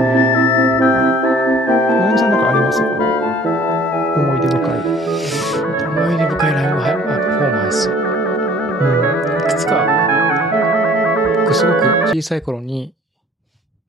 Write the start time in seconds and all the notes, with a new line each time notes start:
Already playing: C3 A5
0.14 C4 E4 A6
0.35 C3 C4 E4 E5
0.56 C4 E4
0.79 C3 C4 E4 G5 E6
1.00 C4 E4
1.22 C3 C4 E4 A5
1.45 C4 E4
1.67 C3 A#3 E4 G5
1.88 A#3 E4 A5
2.10 C3 A#3 E4 A#5
2.32 A#3 E4 C6
2.53 D2 A3 F4 D6
2.76 A3 F4 C6
2.98 D2 A3 F4 F5 B5
3.21 A3 F4 A5
3.44 E2 E3 E4 E5 A5
3.67 E3 E4
3.91 E2 E3 E4 G#5
4.15 E3 F4
4.37 E2 E3 E4
4.61 E3 D4
4.84 E2 E3 E4
5.06 E3 G#4
5.29 A2 C#3 A4 E6
5.41 E3 C#5 C#6
5.51 C#3 A4 B4 E6
5.63 E3 C#5 C#6
5.74 C#3 A4 C#5 E6
5.85 E3 C#5 C#6
5.96 C#3 A4 D5 E6
6.07 E3 C#5 C#6
6.18 F#2 E3 A4 E5 E6
6.29 F#3 F#4 C#6
6.39 E3 A4 G#5 E6
6.50 F#3 F#4 C#6
6.60 E3 A4 F#5 E6
6.72 F#3 F#4 C#6
6.83 E3 A4 E5 E6
6.94 F#3 F#4 C#6
7.04 D2 A3 A4 D5 F#6
7.15 F#3 F#4 D6
7.27 A3 A4 F#6
7.38 F#3 F#4 D6
7.49 A3 A4 F#6
7.60 F#3 D6
7.65 F#4
7.71 A3 A4 F#6
7.81 F#3 D6
7.85 F#4
7.92 A3 A4 F#6
8.03 F#3 F#4 D6
8.14 A3 A4 F#6
8.24 F#3 F#4 D6
8.35 A3 A4 F#6
8.46 F#3 F#4 D6
8.57 A3 A4 F#6
8.68 F#3 F#4 D6
8.80 E2 D3 G#4 B4 E6
8.90 E3 B4 D6
9.00 D3 C#5 E6
9.05 G#4
9.12 E3 B4 D6
9.23 D3 G#4 D5 E6
9.34 E3 B4 D6
9.44 D3 G#4 E5 E6
9.55 E3 B4 D6
9.66 A2 C#3 A4 F#5 E6
9.77 E3 C#5 C#6
9.86 C#3 A4 A5 E6
9.97 E3 C#5 C#6
10.08 C#3 A4 G#5 E6
10.18 E3 C#5 C#6
10.29 C#3 A4 F#5 E6
10.40 E3 C#5 C#6
10.51 C#3 A3 A4 E5 E6
10.62 E3 C#5 C#6
10.73 A3 A4 E6
10.83 E3 C#5 C#6
10.93 A3 A4 E6
11.05 E3 C#5 C#6
11.15 A3 A4 E6
11.25 E3 C#5 C#6
11.36 A3 A4 E6
11.47 E3 C#5 C#6
11.59 A3 A4 B4 E6
11.70 E3 C#5 C#6
11.81 A3 A4 C#5 E6
11.93 E3 C#5 C#6
12.02 A3 A4 D5 E6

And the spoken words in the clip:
ーはい。野山さんなんかあります？この、思い出深いライブみたいな。思い出深いライブは、あ、パフォーマンス。うん。いくつか、僕すごく小さい頃に、